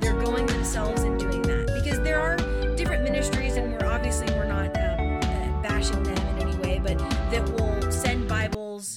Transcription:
0.02 analog synth bass F#1, analog synth pad E3 A#3 F#4, analog polysynth C#4 F#4 A#4, kick, closed hi-hat
0.26 analog polysynth C#4 F#4 A#4, closed hi-hat
0.38 analog synth bass F#1, closed hi-hat
0.49 analog synth bass F#1, kick, snare, clap, closed hi-hat
0.73 analog synth bass F#1, analog polysynth C#4 F#4 A#4, closed hi-hat
0.85 closed hi-hat
0.97 analog synth bass F#1, kick, closed hi-hat
1.20 analog synth bass F#1, soft synth lead A#4, closed hi-hat
1.32 closed hi-hat
1.44 analog synth bass F#1, soft synth lead A#4, kick, closed hi-hat, high tom
1.56 mid tom
1.67 analog synth bass F#1, soft synth lead C#5, mid tom, open hi-hat
1.80 closed hi-hat, floor tom
1.91 analog synth bass G1, analog synth pad D3 B3 G4, analog polysynth D4 G4 B4, soft synth lead B4, synth arpeggio sound G5, kick
2.15 analog synth bass G1, synth arpeggio sound B3
2.38 analog synth bass G1, synth arpeggio sound G3, soft synth lead B4, kick, snare
2.62 analog synth bass A1, synth arpeggio sound G5
2.86 analog synth bass G1, synth arpeggio sound B3, soft synth lead D5, kick
3.09 analog synth bass G1, synth arpeggio sound G3, analog polysynth D4 G4 B4
3.33 analog synth bass G1, synth arpeggio sound G5, kick, snare
3.57 analog synth bass G1, synth arpeggio sound B3
3.80 analog synth bass D2, synth arpeggio sound F#3, analog synth pad A3 F#4, analog polysynth D4 F#4 A4, soft synth lead D5, kick
4.04 analog synth bass D2, synth arpeggio sound F#5
4.27 analog synth bass D2, synth arpeggio sound A3, soft synth lead D5, kick, snare
4.51 analog synth bass E2, synth arpeggio sound F#3
4.75 analog synth bass D2, soft synth lead E5, synth arpeggio sound F#5, kick
4.98 analog synth bass D2, synth arpeggio sound A3, analog polysynth D4 F#4 A4, soft synth lead F#5
5.22 analog synth bass D2, synth arpeggio sound F#3, kick, snare
5.46 analog synth bass D2
5.69 analog synth bass C#2, analog synth pad E3 C#4 G4, analog polysynth C#4 E4 G4, synth arpeggio sound E5, kick, closed hi-hat
5.93 analog synth bass C#2, synth arpeggio sound G3, closed hi-hat
6.05 closed hi-hat
6.16 analog synth bass C#2, synth arpeggio sound E3, kick, snare, closed hi-hat
6.40 analog synth bass D2, synth arpeggio sound E5, closed hi-hat
6.52 closed hi-hat
6.64 analog synth bass C#2, synth arpeggio sound G3, kick, closed hi-hat
6.87 analog synth bass C#2, synth arpeggio sound E3, analog polysynth C#4 E4 G4, closed hi-hat
6.99 closed hi-hat
7.11 analog synth bass C#2, synth arpeggio sound E5, kick, snare, closed hi-hat
7.34 analog synth bass C#2, synth arpeggio sound G3, closed hi-hat
7.47 closed hi-hat
7.58 analog synth bass E2, synth arpeggio sound E3, analog polysynth B3 E4 G4, analog synth pad B3, kick, closed hi-hat
7.82 analog synth bass E2, synth arpeggio sound E5, closed hi-hat
7.94 closed hi-hat
8.05 analog synth bass E2, synth arpeggio sound G3, kick, snare, closed hi-hat
8.29 analog synth bass F#2, synth arpeggio sound E3, closed hi-hat
8.41 closed hi-hat

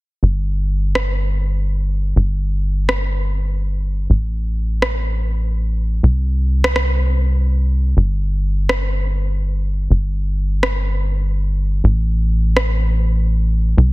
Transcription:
0.23 analog synth bass G1
0.95 cross-stick
2.16 analog synth bass G1
2.89 cross-stick
4.10 analog synth bass A1
4.82 cross-stick
6.03 analog synth bass C2
6.64 cross-stick
6.76 cross-stick
7.97 analog synth bass G1
8.69 cross-stick
9.90 analog synth bass G1
10.63 cross-stick
11.84 analog synth bass A1
12.57 cross-stick
13.77 analog synth bass C2

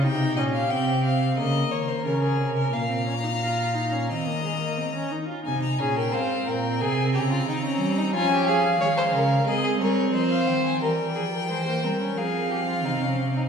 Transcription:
0.03 cello C3, viola D#4, violin G4 G5
0.37 cello A#2, viola C#4, violin D#5
0.53 violin F5
0.70 cello C3, viola C4, violin G5
1.03 violin F5
1.37 cello C#3, viola A#3, violin A#4 D#5
1.71 cello D#3, violin C#5
1.88 violin C5
2.04 cello C#3, viola C#4, violin A#4
2.22 violin G#4
2.39 cello C3
2.56 violin A#4
2.72 cello A#2, viola A#3, violin F5 A#5
2.89 viola C4
3.06 viola C#4
3.23 viola D#4
3.40 viola F4
3.74 viola D#4
3.91 viola C#4
4.09 cello D#3, viola C4, violin D#5 A#5
4.26 viola A#3
4.43 viola G#3
4.59 viola A#3
4.77 viola C4
4.94 viola C#4
5.11 viola D#4
5.28 viola F4
5.44 cello C3, viola D#4, violin G#5
5.62 violin A#5
5.78 cello A#2, viola C#4, violin G#4 G#5
5.96 violin A#4 G5
6.12 cello G#2, viola C4, violin C5 F5
6.46 cello A#2, violin A#4 G5
6.80 cello C3, violin G#4 G#5
7.14 cello C#3, violin G4 A#5
7.31 violin F4
7.47 cello D#3, violin D#4
7.65 violin C#4
7.80 cello G3
7.97 violin D#4
8.13 cello F3, viola C#4, violin F4 G#5
8.31 violin G4
8.46 violin G#4 F5
8.80 cello D#3, viola G#3, violin C#5
8.97 violin C5
9.13 cello C#3, violin A#4
9.46 cello G#3, viola C4, violin G#4 D#5
9.64 violin G#4
9.80 cello G3, violin A#4 C#5
10.14 cello F3, violin C5 D#5
10.31 violin F5
10.47 cello D#3, violin G5
10.65 violin G#5
10.81 cello E3, viola G3, violin A#4 G5
11.15 cello F3, violin G#4
11.33 violin A#4
11.49 cello E3, viola G#3, violin C5
11.66 viola A#3
11.83 cello G3, viola C4, violin A#4
12.00 viola C#4
12.17 cello F3, viola C4, violin G#4 F5
12.51 violin G4
12.68 violin F4
12.84 cello C3, violin D#4
13.01 violin C#4
13.36 violin D#4

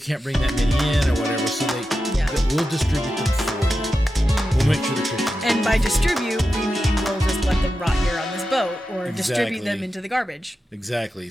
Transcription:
0.35 analog synth bass D1, clean electric guitar C#4 D4 E4 F#4, string section E4, violin section F#4 D5, kick, shekere
0.48 finger snap, closed hi-hat, shekere
0.57 analog synth bass D1, closed hi-hat, shekere
0.71 violin section F#4 D5, kick, closed hi-hat, shekere
0.79 clap, shekere
0.86 string section C#5
0.93 kick, closed hi-hat, shekere
1.02 analog synth bass D2, clean electric guitar C#4 D4 E4 F#4, finger snap, closed hi-hat, shekere
1.06 string section F#5
1.15 closed hi-hat, shekere
1.24 violin section F#4 D5, shekere
1.37 clean electric guitar C#4 D4 E4 F#4, closed hi-hat, shekere
1.47 closed hi-hat, shekere
1.60 clean electric guitar C#4 D4 E4 F#4, closed hi-hat, shekere
1.69 clap, shekere
1.83 closed hi-hat
1.91 clean electric guitar A3 E4 F4 A4, string section G4, finger snap, clap, closed hi-hat, shekere
2.05 closed hi-hat, shekere
2.14 analog synth bass F1, shekere
2.27 violin section A4 C5, finger snap, closed hi-hat, shekere
2.36 analog synth bass F1, closed hi-hat, shekere
2.44 string section E5
2.50 closed hi-hat, shekere
2.59 string section A5, clap, shekere
2.72 closed hi-hat, shekere
2.81 analog synth bass F2, clean electric guitar A3 E4 F4 G4, kick, closed hi-hat, shekere
2.95 violin section F4 D5, closed hi-hat, shekere
3.03 shekere
3.16 clean electric guitar A3 E4 F4 G4, closed hi-hat, shekere
3.26 violin section C5 E5, kick, closed hi-hat, shekere
3.39 clean electric guitar A3 E4 F4 G4, clap, closed hi-hat, shekere
3.48 clap, shekere
3.62 violin section C5 E5, kick, closed hi-hat
3.70 clean electric guitar A3 E4 F4 A4, finger snap, closed hi-hat, shekere
3.84 closed hi-hat, shekere
3.92 analog synth bass A1, string section G#4, violin section A4 C#5, kick, shekere
4.07 finger snap, closed hi-hat, shekere
4.15 analog synth bass A1, closed hi-hat, shekere
4.24 string section C#5
4.29 violin section A4 C#5, kick, closed hi-hat, shekere
4.38 clap, shekere
4.51 kick, closed hi-hat, shekere
4.60 analog synth bass A2, clean electric guitar A3 B3 C#4 G#4, finger snap, closed hi-hat, shekere
4.64 string section B5
4.73 closed hi-hat, shekere
4.82 violin section A4 C#5, shekere
4.95 clean electric guitar A3 B3 C#4 F#4, closed hi-hat, shekere
5.04 closed hi-hat, shekere
5.18 clean electric guitar A3 B3 C#4 F#4, closed hi-hat, shekere
5.27 clap, shekere
5.41 closed hi-hat
5.49 clean electric guitar G#3 D#4 E4 G#4, string section F#4, finger snap, clap, closed hi-hat, shekere
5.63 closed hi-hat, shekere
5.72 analog synth bass E1, shekere
5.83 violin section G#4 B4, string section G#5, finger snap, closed hi-hat, shekere
5.94 analog synth bass E1, closed hi-hat, shekere
6.08 string section D#5, closed hi-hat, shekere
6.17 clap, shekere
6.31 closed hi-hat, shekere
6.39 analog synth bass E2, clean electric guitar G#3 D#4 E4 F#4, kick, closed hi-hat, shekere
6.53 violin section G#4 B4, closed hi-hat, shekere
6.62 shekere
6.75 clean electric guitar G#3 D#4 E4 F#4, closed hi-hat, shekere
6.84 clean electric guitar G#3 D#4 E4 F#4, violin section D#4 F#4, kick, closed hi-hat, shekere
6.97 clean electric guitar G#3 D#4 E4 F#4, clap, closed hi-hat, shekere
7.06 clap, shekere
7.20 violin section D#4 F#4, kick, closed hi-hat, shekere
7.28 clean electric guitar G#3 D#4 E4 F#4, finger snap, closed hi-hat, shekere
7.42 analog synth bass B1, clean electric guitar C#4 D4 E4 F#4, closed hi-hat, shekere
7.51 analog synth bass D1, clean electric guitar C#4 D4 E4 F#4, string section E4, violin section F#4, kick, snare
7.59 string section C#5
7.67 string section F#5
7.87 analog synth bass D1, clean electric guitar C#4 D4 E4 F#4, violin section F#4, kick, crash

